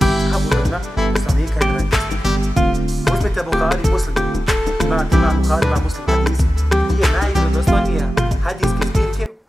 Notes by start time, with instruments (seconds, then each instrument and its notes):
0.01 sub bass G1, fm electric piano D3 G3 B3 G4, horn section E3 E4, alto saxophone G4, kick, crash, low conga, shaker
0.19 shaker
0.33 open hi-hat, shaker
0.51 sub bass A1, horn section D3 D4, alto saxophone B4, finger snap, cross-stick, mid tom, shaker
0.65 kick, high bongo, low bongo, shaker
0.83 horn section D3 D4, shaker
0.97 sub bass G1, fm electric piano D3 G3 B3 G4, horn section E3 E4, alto saxophone A4
1.15 finger snap, cross-stick, high bongo, shaker
1.29 sub bass A1, kick, low conga, shaker
1.47 shaker
1.61 fm electric piano D3 G3 B3 G4, alto saxophone G4, finger snap, cross-stick, shaker
1.79 sub bass G1, low bongo, shaker
1.93 sub bass G1, horn section A3 A4, finger snap, kick, cross-stick, clap, high bongo, shaker
2.11 low bongo, shaker
2.24 sub bass G1, fm electric piano D3 G3 B3 G4, horn section G3 G4, low conga, shaker
2.43 shaker
2.56 sub bass D1, fm electric piano D3 A3 C4 F4, alto saxophone F4, kick, low conga, shaker
2.75 shaker
2.88 open hi-hat, shaker
3.07 sub bass E1, alto saxophone F4, finger snap, cross-stick, mid tom, shaker
3.20 kick, high bongo, low bongo, shaker
3.38 shaker
3.52 sub bass D1, fm electric piano D3 A3 C4 F4, alto saxophone G4, finger snap, cross-stick
3.71 finger snap, cross-stick, high bongo, shaker
3.84 sub bass E1, alto saxophone A4, kick, low conga, shaker
4.03 shaker
4.16 fm electric piano D3 A3 C4 F4, alto saxophone G4, finger snap, cross-stick, shaker
4.34 sub bass D1, low bongo, shaker
4.48 sub bass D1, alto saxophone A4, finger snap, kick, cross-stick, clap, high bongo, shaker
4.66 low bongo, shaker
4.80 sub bass D1, fm electric piano D3 A3 C4 F4, finger snap, cross-stick, low conga, shaker
4.98 shaker
5.12 sub bass C2, fm electric piano E3 G3 C4 G4, horn section E3 E4, alto saxophone G4, kick, low conga, shaker
5.30 shaker
5.44 open hi-hat, shaker
5.62 sub bass D2, horn section D3 D4, alto saxophone B4, finger snap, cross-stick, mid tom, shaker
5.76 kick, high bongo, low bongo, shaker
5.94 horn section D3 D4, shaker
6.07 sub bass C2, fm electric piano E3 G3 C4 G4, horn section E3 E4, alto saxophone A4
6.26 finger snap, cross-stick, high bongo, shaker
6.39 sub bass D2, kick, low conga, shaker
6.58 shaker
6.71 fm electric piano E3 G3 C4 G4, alto saxophone G4, finger snap, cross-stick, shaker
6.89 sub bass C2, low bongo, shaker
7.03 sub bass C2, horn section A3 A4, finger snap, kick, cross-stick, clap, high bongo, shaker
7.21 low bongo, shaker
7.35 sub bass C2, fm electric piano E3 G3 C4 G4, horn section G3 G4, low conga, shaker
7.53 shaker
7.67 sub bass F1, fm electric piano F3 A3 C4 G4, alto saxophone F4, kick, low conga, shaker
7.85 shaker
7.99 shaker
8.17 sub bass G1, alto saxophone F4, finger snap, cross-stick, mid tom, shaker
8.31 kick, high bongo, shaker
8.49 shaker
8.62 sub bass F1, fm electric piano F3 A3 C4 G4, alto saxophone G4, finger snap, cross-stick, mid tom, shaker
8.81 finger snap, cross-stick, high bongo, shaker
8.95 sub bass G1, alto saxophone A4, kick, low conga, shaker
9.13 shaker